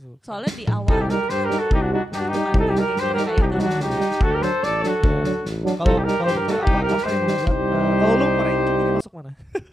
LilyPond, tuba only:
\new Staff \with { instrumentName = "Tuba" } { \clef bass \time 2/4 \tempo 4 = 146 r2 | c,4 g,4 | c,4 g,4 | c,4 g,4 |
c,4 des,4 | d,4 a,,4 | d,4 a,,4 | c,4 g,4 |
c,4 g,4 | c,2~ | c,2 | }